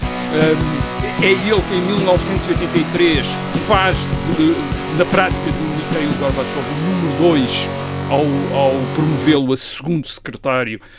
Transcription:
<<
  \new Staff \with { instrumentName = "Transistor combo organ" } { \time 4/4 \key fis \mixolydian \tempo 4 = 153 <fis' b' dis''>2.~ <fis' b' dis''>8 <gis' b' e''>8~ | <gis' b' e''>2.~ <gis' b' e''>8 <fis' ais' cis''>8~ | <fis' ais' cis''>1~ | <fis' ais' cis''>2.~ <fis' ais' cis''>8 r8 |
<fis' ais' cis''>1~ | <fis' ais' cis''>1 | }
  \new Staff \with { instrumentName = "Distorted electric guitar" } { \clef bass \time 4/4 \key fis \mixolydian <b, fis b>4 <b, fis b>8 <fis b>4 <fis b>8 <b, fis b>8 <e, b, e>8 | <e, b, e>4 <e, b, e>8 <b, e>4 <b, e>8 <e, b, e>8 <fis, cis fis>8 | <fis, cis fis>4 <fis, cis fis>8 <cis fis>4 <cis fis>8 <fis, cis fis>4 | <fis, cis fis>4 <fis, cis fis>8 <cis fis>4 <cis fis>8 <fis, cis fis>4 |
<fis, cis fis>1~ | <fis, cis fis>1 | }
  \new DrumStaff \with { instrumentName = "Drums" } \drummode { \time 4/4 <hho bd>8 hho8 <hho sn>8 <hho bd>16 sn16 <hho bd>8 <hho bd>8 <hho sn>8 hho8 | <hho bd>8 hho8 <hho sn>8 <hho bd>8 <hho bd>8 <hho bd>8 <hho sn>8 hho8 | <hho bd>8 hho8 <hho sn>8 <hho bd>16 sn16 <hho bd>8 <hho bd>8 <hho sn>8 hho8 | <hho bd>8 hho8 <hho sn>8 <hho bd>16 sn16 <bd sn>4 sn8 sn8 |
<cymc bd>4 r4 r4 r4 | r4 r4 r4 r4 | }
>>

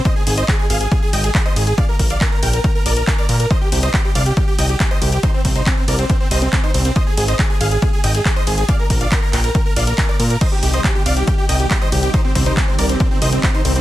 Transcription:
<<
  \new Staff \with { instrumentName = "Supersaw synth" } { \time 4/4 \key c \minor \tempo 4 = 139 <c'' ees''>16 aes'16 aes'16 <c'' ees''>16 aes'16 aes'16 <aes' f''>16 aes'16 aes'16 aes'16 <ees'' g''>16 aes'16 aes'16 <c'' ees''>16 aes'16 aes'16 | <d'' f''>16 bes'16 bes'16 <d'' f''>16 bes'16 bes'16 <bes' g''>16 bes'16 bes'16 bes'16 <bes' d''>16 bes'16 bes'16 <bes' d''>16 bes'16 bes'16 | <c'' ees''>16 g'16 g'16 <c'' ees''>16 g'16 g'16 <d'' f''>16 g'16 g'16 g'16 <ees'' g''>16 g'16 r16 <c'' ees''>16 g'16 g'16 | <ees' c''>16 c'16 c'16 <ees' c''>16 c'16 c'16 <bes' d''>16 c'16 c'16 c'16 <c'' ees''>16 c'16 c'16 <ees' c''>16 c'16 c'16 |
<c'' ees''>16 aes'16 aes'16 <c'' ees''>16 aes'16 aes'16 <aes' f''>16 aes'16 aes'16 aes'16 <ees'' g''>16 aes'16 aes'16 <c'' ees''>16 aes'16 aes'16 | <d'' f''>16 bes'16 bes'16 <d'' f''>16 bes'16 bes'16 <bes' g''>16 bes'16 bes'16 bes'16 <d'' f''>16 bes'16 bes'16 <bes' d''>16 bes'16 bes'16 | <c'' ees''>16 g'16 g'16 <c'' ees''>16 g'16 g'16 <d'' f''>16 g'16 g'16 g'16 <ees'' g''>16 g'16 g'16 <c'' ees''>16 g'16 g'16 | <ees' c''>16 c'16 c'16 <ees' c''>16 r16 c'16 <bes' d''>16 c'16 c'16 c'16 <c'' ees''>16 c'16 c'16 <ees' c''>16 c'16 c'16 | }
  \new Staff \with { instrumentName = "Analog synth pad" } { \clef bass \time 4/4 \key c \minor r1 | r1 | r1 | r1 |
r1 | r1 | <c ees g ees' g'>1~ | <c ees g ees' g'>1 | }
  \new Staff \with { instrumentName = "Analog synth bass" } { \clef bass \time 4/4 \key c \minor r8 aes,,8 r8 aes,,8 r8 aes,,8 r8 aes,,8 | r8 bes,,8 r8 bes,,8 r8 bes,,8 r8 bes,8 | r8 c,8 r8 c,8 r8 c,8 r8 c,8 | r8 c,8 r8 c,8 r8 c,8 r8 c,8 |
r8 aes,,8 r8 aes,,8 r8 aes,,8 r8 aes,,8 | r8 bes,,8 r8 bes,,8 r8 bes,,8 r8 bes,8 | r8 c,8 r8 c,8 r8 c,8 r8 c,8 | r8 c,8 r8 c,8 r8 c,8 r8 c,8 | }
  \new DrumStaff \with { instrumentName = "Drums" } \drummode { \time 4/4 <hh bd>8 <hho cymr>16 hh16 <hc hh bd>8 <hho cymr>16 hh16 <hh bd>8 <hho cymr>16 hh16 <hc hh bd>8 <hho cymr>16 hh16 | <hh bd>8 <hho bd cymr>16 hh16 <hc hh bd>8 <hho cymr>16 hh16 <hh bd>8 <hho cymr>16 hh16 <hc hh bd>8 <hho cymr>16 hh16 | <hh bd>8 <hho cymr>16 hh16 <hc hh bd>8 <hho cymr>16 hh16 <hh bd>8 <hho cymr>16 hh16 <hc hh bd>8 <hho cymr>16 hh16 | <hh bd>8 <hho bd cymr>16 hh16 <hc hh bd>8 <hho cymr>16 hh16 <hh bd>8 <hho cymr>16 hh16 <hc hh bd>8 <hho cymr>16 hh16 |
<hh bd>8 <hho cymr>16 hh16 <hc hh bd>8 <hho cymr>16 hh16 <hh bd>8 <hho cymr>16 hh16 <hc hh bd>8 <hho cymr>16 hh16 | <hh bd>8 <hho bd cymr>16 hh16 <hc hh bd>8 <hc hho cymr>16 hh16 <hh bd>8 <hho cymr>16 hh16 <hc hh bd>8 <hho cymr>16 hh16 | <cymc hh bd>8 <hho cymr>16 hh16 <hc hh bd>8 <hho cymr>16 hh16 <hh bd>8 <hho cymr>16 hh16 <hc hh bd>8 <hho cymr>16 hh16 | <hh bd>8 <hho bd cymr>16 hh16 <hc hh bd>8 <hho cymr>16 hh16 <hh bd>8 <hho cymr>16 hh16 <hc hh bd>8 <hho cymr>16 hh16 | }
>>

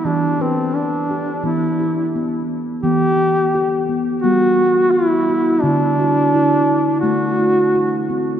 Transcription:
<<
  \new Staff \with { instrumentName = "Duduk" } { \time 4/4 \key e \minor \tempo 4 = 86 d'8 c'8 d'4 e'4 r4 | g'4. r8 fis'4 e'4 | d'2 fis'4. r8 | }
  \new Staff \with { instrumentName = "Steel tongue drum" } { \time 4/4 \key e \minor g'8 b'4 g'8 b8 g'8 b4 | b4 g'8 b8 g8 b4 fis'8 | e'8 fis'8 e'4 fis'8 e'8 fis'8 c'8 | }
  \new Staff \with { instrumentName = "Steel tongue drum" } { \clef bass \time 4/4 \key e \minor e8 d'4. e2 | e2 b2 | d2 a2 | }
>>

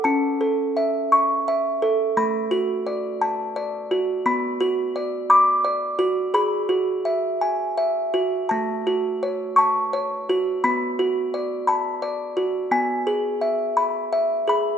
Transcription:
\new Staff \with { instrumentName = "Music box" } { \time 6/8 \key a \major \tempo 4. = 57 << { a''4. cis'''4. | b''4 r2 | b''4. d'''4. | b''4 r8 gis''4 r8 |
a''4. cis'''4. | b''4 r8 a''4 r8 | gis''4. r4 b''8 | } \\ { cis'8 a'8 e''4 e''8 a'8 | a8 fis'8 d''8 a''8 d''8 fis'8 | b8 fis'8 d''8 b''8 d''8 fis'8 | gis'8 fis'8 e''4 e''8 fis'8 |
a8 fis'8 cis''8 a''8 cis''8 fis'8 | b8 fis'8 d''8 b''8 d''8 fis'8 | b8 gis'8 e''8 b''8 e''8 gis'8 | } >> }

